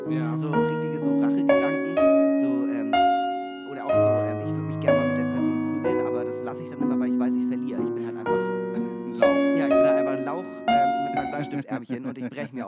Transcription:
X:1
M:4/4
L:1/8
Q:1/4=62
K:Ebm
V:1 name="Grand piano"
z B2 d e2 f2 | e2 d2 c3 z | z B2 d e2 f g |]
V:2 name="Upright piano"
E, B, D G D2 G2 | A,, E, C E G2 C2 | B,, G, B, D G2 B,2 |]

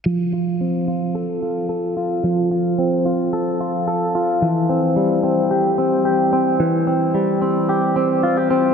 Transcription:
X:1
M:4/4
L:1/16
Q:1/4=110
K:F
V:1 name="Clean electric guitar"
F,2 F2 C2 F2 A2 F2 A2 F2 | F,2 F2 C2 F2 A2 F2 A2 F2 | E,2 C2 G,2 C2 G2 C2 G2 C2 | E,2 C2 G,2 C2 G2 C2 F G C2 |]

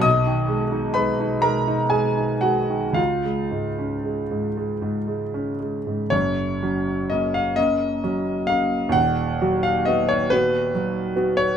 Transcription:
X:1
M:6/8
L:1/16
Q:3/8=42
K:F#
V:1 name="Grand piano"
[dd']4 [Bb]2 [Aa]2 [Gg]2 [Ff]2 | [Ee]8- [Ee]2 z2 | c4 d e d4 e2 | f3 e d c B4- B c |]
V:2 name="Grand piano" clef=bass
B,,, D, G, D G, D G, D G, D G, D, | C,, G, G,, C G, G,, G, G,, G, C G, G,, | [F,,,F,,]2 [F,C]2 [A,C]2 [A,C]2 [F,C]2 [A,C]2 | [D,,,D,,]2 [F,F]2 [B,F]2 [B,F]2 [F,F]2 [B,F]2 |]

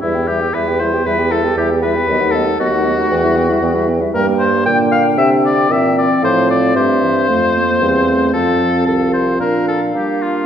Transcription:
X:1
M:4/4
L:1/16
Q:1/4=115
K:Em
V:1 name="Flute"
e g e g e g e g e g e g e g e g | ^d f d f d f d f g e g e g e g e | [K:F] g4 g8 g4 | f4 e4 f4 f4 |
f8 f8 |]
V:2 name="Oboe"
E2 G2 B2 c2 B2 A2 G2 B2- | B2 A2 F8- F2 z2 | [K:F] B2 c2 g2 f2 e2 d2 e2 d2 | c2 d2 c12 |
A4 A2 c2 B2 A2 G2 F2 |]
V:3 name="Clarinet"
E G E G E G E G E G E G E G E G | B, ^D B, D B, D B, D B, E B, E B, E B, E | [K:F] B,8 C4 C4 | C8 A,2 B,2 C4 |
C8 D4 D4 |]
V:4 name="French horn" clef=bass
G, B, G, B, G, B, G, B, G, B, G, B, G, B, G, B, | F, A, F, A, F, A, F, A, E, G, E, G, E, G, E, G, | [K:F] G,4 D,8 E,4 | F,4 A,2 E,2 F,4 G,2 A,2 |
F,2 F,8- F,2 G,4 |]
V:5 name="Bassoon" clef=bass
E,,4 E,,4 E,,4 E,,4 | ^D,,4 D,,4 E,,4 E,,4 | [K:F] G,,4 B,,4 C,4 B,,4 | A,,4 G,,4 F,,4 E,,4 |
F,,4 C,,4 B,,4 B,4 |]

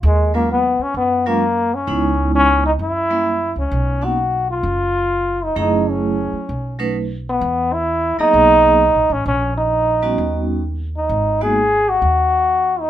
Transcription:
X:1
M:4/4
L:1/8
Q:"Swing" 1/4=130
K:Cblyd
V:1 name="Trombone"
A, B, C D C B,2 D- | D2 D E _F3 D- | D ^F2 =F4 ^D | E D4 z2 =B,- |
=B, =E2 ^D4 _D | D E4 z2 E- | E A2 G4 E |]
V:2 name="Vibraphone"
z [G,A,B,DF] z3 [G,A,B,DF] z2 | [A,CDE_F]3 z2 [=G,B,DF] z2 | z [^A,=B,^C^D^F] z6 | [G,=A,D_F_A]3 z2 [^F,=A,^C^D=B] z2 |
z3 [^F,^A,=B,^D^G]3 z2 | z3 [=G,CDE_G]3 z2 | z [A,B,CEG] z6 |]
V:3 name="Upright bass" clef=bass
E,,3 z G,,4 | D,,4 G,,3 D,, | =B,,,4 ^F,,,4 | G,,,3 z =B,,,4 |
=E,,3 z =B,,,2- (3B,,, ^A,,, =A,,, | B,,,4 E,,4 | A,,,4 E,,4 |]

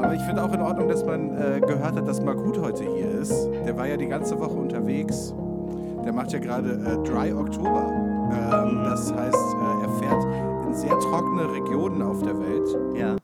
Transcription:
X:1
M:4/4
L:1/8
Q:1/4=74
K:Ebmix
V:1 name="Felt piano"
f2 B2 c3 B | B2 A4 z2 | z2 [Aa]2 [ee']2 [cc']2 | [Bb]2 [cc']6 |]
V:2 name="Felt piano" clef=bass
(3C,, A, F (3A C A, (3C, A, F (3A C A, | (3D,, F, F (3B, F, A,, (3D,, F, F (3B, F, A,, | (3E,, A, E (3B, A, B,, (3A, B,, E (3B, A, B,, | (3C,, G, E (3G C G, (3G,, G, E (3G C G, |]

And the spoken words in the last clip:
Aber ich finde auch in Ordnung, dass man äh, gehört hat, dass Markut heute hier ist. Der war ja die ganze Woche unterwegs. Der macht ja gerade äh, Dry Oktober. Ähm, Mhm. Das heißt, äh, er fährt in sehr trockene Regionen auf der Welt. Ja.